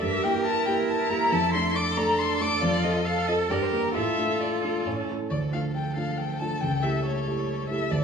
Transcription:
0.02 G2 G4 A#4 E5
0.24 A#3 E4 G4 G5
0.45 E4 A5
0.66 A#3 E4 G4 G5
0.88 A5
1.09 A#3 E4 G4 A#5
1.31 F2 A4 A5
1.54 A3 D4 A4 C6
1.75 D4 D6
1.97 A3 D4 A4 A#5
2.19 C6
2.41 A3 D4 A4 D6
2.62 F2 F4 D5
2.84 C4 F4 A4 D#5
3.05 A4 F5
3.28 C4 F4 A4 D#5
3.50 G2 G4 A#4 D5
3.62 C5
3.72 A#3 D4 G4 A#4
3.95 A2 F4 A4 E5
4.18 A3 D4 F4
4.41 D5
4.64 A3 D4 F4
4.86 A2 C#4
5.08 A3 C#4 E4
5.30 D2 F3 A4 D5
5.53 A3 D4 F4 F5
5.74 G5
5.96 A3 D4 F4 F5
6.18 G5
6.39 A3 D4 F4 A5
6.60 C#2 G3 G5
6.83 A3 E4 G4 E5
7.05 C#5
7.27 A3 E4 G4
7.69 A3 E4 G4 E5
7.90 D2 F3 A4 D5

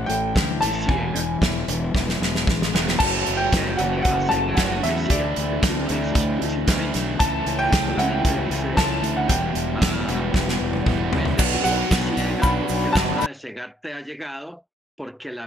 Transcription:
Already playing: C#4 E4
0.06 A1 A2 E3 A3 G5, closed hi-hat
0.35 D2 A2 E3, kick, snare
0.61 A1 A2 E3 A3 A5, closed hi-hat
0.88 E1 E2 B2 E3 G#5, kick
1.14 E1 E2 B2, closed hi-hat
1.41 E1 E2 B2 E4, kick, snare
1.68 E1 E2 B2 B3, closed hi-hat
1.94 E1 E2 B2 E4, kick, snare
2.09 snare
2.20 E1 E2 B2 G#3, snare
2.35 snare
2.47 A1 E2 B2 E3, kick, snare
2.62 snare
2.73 E1 E2 B2 E3 G#3, snare
2.88 snare
2.98 F#1 F#2 C#3 E3 F#3 A3 C#4 F#4 A5, kick, crash
3.26 F#1, closed hi-hat
3.37 G5
3.53 F#1, kick, snare, closed hi-hat
3.77 F#1 F#2 C#3 E3 F#3 A3 C#4 F#4 F#5, closed hi-hat
4.02 F#1 F#5, kick, closed hi-hat
4.29 F#1 A5, closed hi-hat
4.55 F#1 F#2 C#3 F#3 A3 C#4 F#5, kick, snare, closed hi-hat
4.59 F#4
4.83 E2 E5, snare, closed hi-hat
5.09 D2 D3 E3 A3 D4 E4 D5, kick, closed hi-hat
5.36 D2, closed hi-hat
5.63 D2, kick, snare, closed hi-hat
5.89 D2 D3 E3 A3 D4 E4, closed hi-hat
6.15 D2, kick, closed hi-hat
6.42 D2, closed hi-hat
6.67 D2 D3 A3 D4 E4, kick, snare, closed hi-hat
6.94 B1, snare, closed hi-hat
7.19 C#2 C#3 E3 A3 C#4 E4 A5, kick, closed hi-hat
7.46 C#2, closed hi-hat
7.59 G5
7.72 C#2, kick, snare, closed hi-hat
7.97 C#2 C#3 E3 A3 C#4 E4 F#5, closed hi-hat
8.12 G5
8.25 C#2, kick, closed hi-hat
8.50 C#2, closed hi-hat
8.77 C#2 C#3 E3 A3 C#4 E4 A5, kick, snare, closed hi-hat
9.03 D2, closed hi-hat
9.17 F#5
9.28 E1 E2 B2 E3 G3 B3 E4 F#4 G5, kick, closed hi-hat
9.55 E1, closed hi-hat
9.81 E1, kick, snare, closed hi-hat
10.06 E1 E2 B2 E3 G3 B3 E4 F#4, closed hi-hat
10.34 E1, kick, snare
10.49 snare
10.60 E1
10.73 high tom
10.86 E1 E2 B2 E3 G3 B3 E4, kick, mid tom
11.13 C#2, floor tom
11.25 floor tom
11.38 B1 B2 F#3 B3 D4 F#4, kick, crash, shaker
11.64 B1 F#5, open hi-hat, shaker
11.91 B1 B2 F#3 B3 D4 F#4, kick, snare, shaker
12.17 B1 B2 F#3 B3 D4 F#4, open hi-hat, shaker
12.42 B1 B2 F#3 B3 D4 F#4 B5, kick, shaker
12.68 B1, open hi-hat, shaker
12.93 G1 B2 F#3 B3 A5, kick, shaker
12.97 D4 F#4, snare
13.18 A2 D3 E3 A3 B5, open hi-hat, shaker
13.22 A1 D4 E4

